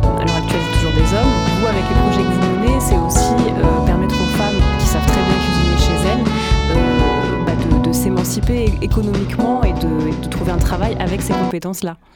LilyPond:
<<
  \new Staff \with { instrumentName = "Trumpet" } { \time 4/4 \key b \dorian \tempo 4 = 125 r8 b'8 b'4 a'4. fis'8~ | fis'2~ fis'8 r4. | r8 b'8 b'8 gis'8 fis'8 gis'4. | gis'8 fis'8 a'4 b'4. r8 |
r1 | r2. r8 e'8 | }
  \new Staff \with { instrumentName = "Upright piano" } { \time 4/4 \key b \dorian << { r1 | r4. b''8 gis''4 fis''8 e''8 | r1 | r1 |
r1 | r1 | } \\ { <a cis' e' a'>4. r4 <a cis' e' b'>4 r8 | <b e' fis' gis'>4. r4 <b e' fis' gis'>4 <b d' fis' b'>8~ | <b d' fis' b'>4 r4. <a b d' fis'>4 r8 | <a d' fis' a'>4. r8 <b d' fis' b'>8 <b d' fis' gis'>4 r8 |
<b d' fis' b'>4. r2 <b d' fis' b'>8 | <b d' fis' b'>4. r2 <b d' fis' b'>8 | } >> }
  \new Staff \with { instrumentName = "Upright piano" } { \clef bass \time 4/4 \key b \dorian a,4. r2 r8 | e4. r2 d8~ | d4 r2. | d4. r8 b,4. r8 |
b,4. r2 r8 | b,4. r2 r8 | }
  \new Staff \with { instrumentName = "Tonewheel organ" } { \time 4/4 \key b \dorian e'1 | fis'1~ | fis'1~ | fis'2 fis'2 |
r1 | r1 | }
  \new Staff \with { instrumentName = "Tonewheel organ" } { \clef bass \time 4/4 \key b \dorian << { <cis cis'>1 | <fis b>2.~ <fis b>8 <d d'>8~ | <d d'>1 | <d d'>1 |
r1 | r1 | } \\ { <a, e>1 | gis2.~ gis8 b,8~ | b,1 | <a, fis>2 <b, fis>2 |
r1 | r1 | } >> }
  \new Staff \with { instrumentName = "Picked electric bass" } { \clef bass \time 4/4 \key b \dorian a,,4~ a,,16 r16 gis,,8 a,,4. fis,,8 | e,,4~ e,,16 r16 fis,,8 e,,4. d,8~ | d,4~ d,16 r16 cis,8 d,4. cis,8 | d,4~ d,16 r16 cis,8 b,,4. a,,8 |
b,,4. fis,,4 b,,4 r8 | b,,4. fis,,4 b,,4 r8 | }
  \new DrumStaff \with { instrumentName = "Drums" } \drummode { \time 4/4 <hh bd>8 hh8 <hc hh sn>8 <hh bd>8 <hh bd>8 <hh bd>8 <hc hh sn>8 hho8 | <hh bd>8 hh8 <hc hh sn>8 <hh bd>16 sn16 <hh bd>8 <hh bd>8 <hc hh sn>8 <hho bd>8 | <hh bd>8 hh8 <hc hh sn>8 <hh bd>16 sn16 <hh bd>8 <hh bd>8 <hc hh sn>8 hho8 | <hh bd>8 hh8 <hc hh sn>8 <hh bd>8 <hh bd>8 <hh bd>8 sn8 sn16 sn16 |
<hh bd>8 hh8 <hc hh sn>8 <hh bd>16 sn16 <hh bd>8 <hh bd>16 hh16 <hc hh sn>8 hh8 | <bd sn>16 sn8 sn16 sn8 sn16 sn16 bd16 sn16 sn8 sn16 sn16 sn16 sn16 | }
>>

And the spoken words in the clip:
à l'heure actuelle, c'est toujours des hommes. Vous, avec les projets que vous menez, c'est aussi euh, permettre aux femmes qui savent très bien cuisiner chez elles euh, bah, de, de s'émanciper économiquement et de, et de trouver un travail avec ces compétences-là.